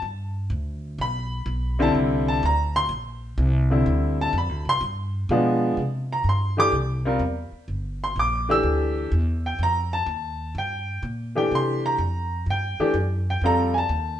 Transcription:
0.02 G2
0.50 D2
0.98 B1 B5
1.46 B1
1.79 D3 G3 C4 E4 A5
1.95 C2
2.28 A5
2.43 D2 A#5
2.76 C6
2.89 A#1
3.38 C2
3.70 D3 G3 C4 E4
3.86 D2
4.21 A5
4.33 F2
4.38 B5
4.49 D2
4.65 C2
4.69 C6
4.81 G2
5.29 B2 F3 G#3 B3 D4
5.77 C3
6.13 A#5
6.24 G2
6.29 C6
6.57 E3 A3 D4 G4 D6
6.72 C2
7.05 G3 C4 F4 A#4
7.19 E2
7.52 muted upright bass stroke
7.68 G1
8.04 C6
8.16 A#1 D6
8.49 E3 A3 D4 G4 E6
8.63 D2
9.12 E2
9.46 G5
9.59 F2
9.63 A#5
9.93 A5
10.06 D#2
10.55 G2 G5
11.03 A#2
11.35 E3 A3 D4 G4 G5
11.51 C3 C6
11.86 A#5
11.98 F2
12.46 G2
12.50 G5
12.79 E3 A3 D4 G4, muted upright bass stroke
12.94 F#2
13.30 G5
13.41 F2 G3 C4 F4 A4
13.46 A#5
13.74 G#5 A5
13.89 D#2

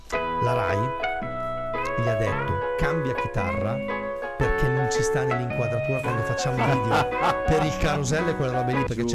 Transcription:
0.12 E2 E4 G#4 B4 E5
0.47 E4 G#4 E5
0.67 E4 G#4 B4 E5
1.00 E4 G#4 E5
1.04 F#5
1.22 B1 E5
1.73 E4 G#4 B4 E5
1.78 C#5
2.07 E4 G#4 E5
2.26 C#2 F4 G#4 B4 C#5
2.32 B4
2.61 F4 G#4 C#5
2.82 F4 G#4 B4 C#5
3.15 F4 G#4 B4 C#5
3.36 G#1 C#5
3.88 F4 G#4 B4 C#5
4.22 F4 G#4 C#5
4.41 F#2 C#4 F#4 A4 C#5
4.77 C#4 F#4 C#5
4.95 C#4 F#4 A4 C#5
5.31 C#4 F#4 C#5 E5
5.50 C#2 D#5
6.03 C#4 F#4 A4 C#5
6.37 C#4 F#4 C#5
6.48 B4
6.57 B1 D#4 F#4 B4 C#5
6.92 D#4 F#4 C#5
7.11 D#4 F#4 B4 C#5
7.45 D#4 F#4 C#5
7.66 F#2
8.19 D#4 F#4 B4 C#5
8.52 D#4 F#4 C#5
8.73 C#2 E4 G#4 B4 C#5

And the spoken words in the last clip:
La Rai gli ha detto cambia chitarra perché non ci sta nell'inquadratura quando facciamo i video. Per il carosello e quelle robe lì perché Giuro.